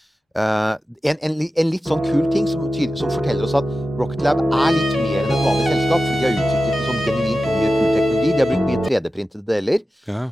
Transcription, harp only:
1.85 C#2 C#4 E4 G#4
3.00 C#2 C4 F#4 G#4
4.18 C#2 C#4 E4 G#4
5.29 C#2 C#4 E4 G#4
6.37 C#2
7.44 C#4 E4 A4
8.52 F#1 C#4 F#4 A4

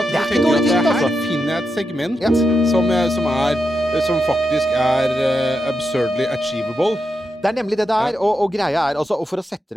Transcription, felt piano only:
Already playing: A#3 D4 F4 A#4
0.36 A#3 D4 F4 A#4
2.24 D#2 A#3 D#4
2.29 F#4 A#4

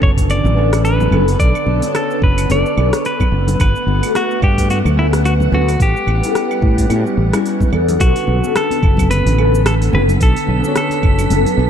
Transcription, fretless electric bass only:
0.02 F#1
0.44 A1
1.11 F#1
1.39 B1
1.66 B1
2.22 F#1
2.49 F#1
2.77 B1
3.32 F#1
3.60 G1
3.86 G1
4.42 G2
4.85 D2
5.52 D2
5.80 A1
6.07 A1
6.62 A2
6.90 A2
7.17 A1
7.72 E2
8.00 B1
8.27 B1
8.83 F#1
9.26 A1
9.93 F#1
10.20 B1
10.48 B1
11.03 F#1
11.30 F#1
11.57 B1

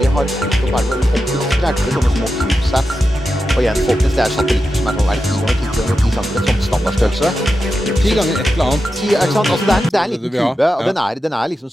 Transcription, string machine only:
Already playing: G3 F#4 A4 B4
2.02 D3 C#4 E4
5.99 G3 F#4 A4 B4

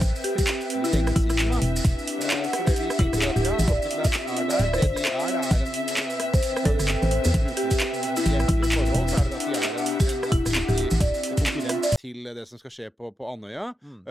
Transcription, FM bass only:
0.01 A1
0.93 A1
1.16 A1
1.62 E1
1.85 E1
2.99 E1
3.13 D1
3.36 D1
3.59 A1
3.68 D1
4.59 D1
4.82 G1
5.51 A1
6.65 A1
6.79 G1
7.02 A1
7.25 E2
7.34 A1
8.26 A1
8.49 A1
8.94 E1
9.17 E1
10.32 E1
10.46 D1
10.69 D1
10.91 A1
11.00 D1
11.92 D1

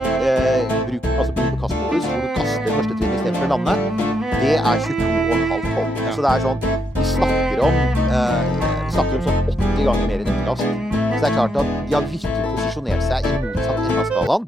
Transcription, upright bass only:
Already playing: E1
0.38 A1
1.03 B1
1.36 C2
1.69 D2
2.36 A1
3.01 D2
3.67 A1
4.32 A1
4.98 E1
5.63 A1
6.28 A1
6.63 G1
6.95 F1
7.62 C2
8.29 F1
8.61 A1
8.93 G1
9.27 F1
9.58 E1
10.25 B1
10.91 A1
11.58 E1
12.24 A1
12.88 E1
13.55 A1
14.21 E1

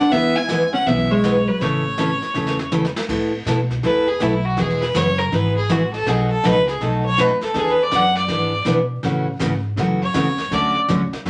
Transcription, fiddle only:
0.00 F#5
0.12 E5
0.36 G#5
0.74 F#5
0.87 E5
1.11 C#5
1.48 B4
1.61 C#5
3.85 B4
4.08 G#4
4.22 E4
4.45 F#4
4.60 G#4
4.82 B4
4.97 C#5
5.19 A#4
5.34 B4
5.56 G#4
5.71 F#4
5.93 A4
6.09 G#4
6.30 A4
6.45 B4
6.69 G#4
6.82 A4
7.06 C#5
7.20 B4
7.43 A4
7.58 G#4
7.71 B4
7.83 D5
7.95 F#5
8.18 D5
10.03 C#5
10.54 D5

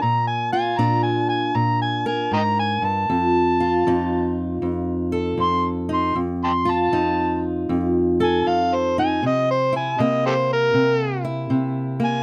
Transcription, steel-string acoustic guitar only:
0.02 A#2
0.53 F4
0.79 A#2 D4
1.55 A#2
2.06 A#4
2.31 G#2
2.82 G2
3.10 F2
3.60 F4
3.87 F2 D#4
4.62 F2
5.12 A4
5.38 F2
5.89 D#4
6.15 F2
6.65 F4
6.92 F2 D#4
7.69 F2
8.20 A4
8.46 F2
8.98 D#4
9.23 C3
9.73 E4
9.99 C3 A#3
10.74 C3
11.24 E4
11.50 C3
12.00 A#3

